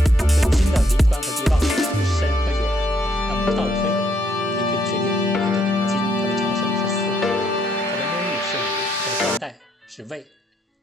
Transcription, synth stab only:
X:1
M:4/4
L:1/16
Q:"Swing 16ths" 1/4=128
K:Gm
V:1 name="Synth stab"
z12 z2 [A,DFA] z | z12 z [G,,B,DFA]2 z | z12 z [G,,B,DFA]2 z | z12 z [G,,B,DFA]2 z |
z12 z2 [G,,B,DFA] z |]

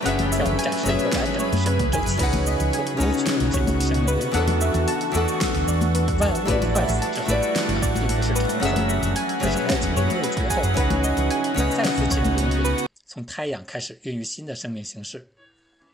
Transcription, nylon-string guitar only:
X:1
M:4/4
L:1/8
Q:1/4=112
K:F#m
V:1 name="Nylon-string guitar"
[F,CGBe]3 [F,CGBe]4- [F,CGBe] | [C,C^DBf]3 [C,CDBf]4- [C,CDBf] | [E,B,DAf]3 [E,B,DAf]4- [E,B,DAf] | [A,E=GBd]3 [A,EGBd]4- [A,EGBd] |
[F,CGBe]3 [F,CGBe]4- [F,CGBe] | [C,C^DBf]3 [C,CDBf]4- [C,CDBf] |]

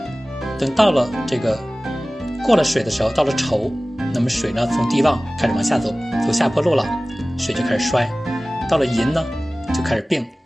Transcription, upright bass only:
X:1
M:4/4
L:1/8
Q:"Swing" 1/4=168
K:Cmix
V:1 name="Upright bass" clef=bass
C,,4 G,,,4 | C,,4 G,,,4 | C,,2 F,,,2 G,,,2 A,,,2 | B,,,4 F,,,4 |
B,,,2 B,,,2 A,,,2 G,,,2 | F,,,2 G,,,2 A,,,2 B,,,2 | C,,2 C,,2 D,,2 E,,2 |]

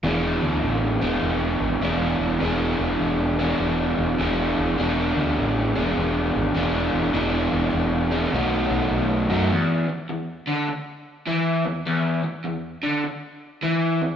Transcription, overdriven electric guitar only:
X:1
M:4/4
L:1/8
Q:"Swing" 1/4=101
K:Emix
V:1 name="Overdriven electric guitar"
[E,B,DG]3 [E,B,DG]3 [E,B,DG]2 | [E,B,DG]3 [E,B,DG]3 [E,B,DG]2 | [E,B,DG]3 [E,B,DG]3 [E,B,DG]2 | [E,B,DG]3 [E,B,DG] [B,,F,A,^DF]3 [B,,F,A,DF] |
E,, z E,, D, z2 E, E,, | E,, z E,, D, z2 E, E,, |]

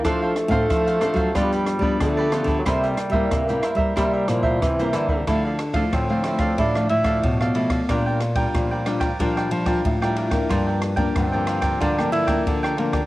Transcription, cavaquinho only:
X:1
M:4/4
L:1/16
Q:1/4=92
K:Cmix
V:1 name="Cavaquinho"
[DAcf] [Acf] z [Acf]2 [Acf] [DAcf] [Acf] [FG=Bd] [GBd] z [GBd]2 [GBd] [FGBd] [GBd] | [EBce] [Bce] z [Bce]2 [Bce] [EBce] [Bce] [EBce] [Bce] z [Bce]2 [Bce] [EBce] [Bce] | [K:Dm] [EAdf] [Adf] z [Adf]2 [Adf] [EAdf] [Adf] [EAdf] [Adf] z [Adf]2 [Adf] [EAdf] [Adf] | [DBdg] [Bdg] z [Bdg]2 [Bdg] [DBdg] [Bdg] [DBdg] [Bdg] z [Bdg]2 [Bdg] [DBdg] [Bdg] |
[FBdg] [Bdg] z [Bdg]2 [Bdg] [FBdg] [Bdg] [FBdg] [Bdg] z [Bdg]2 [Bdg] [FBdg] [Bdg] |]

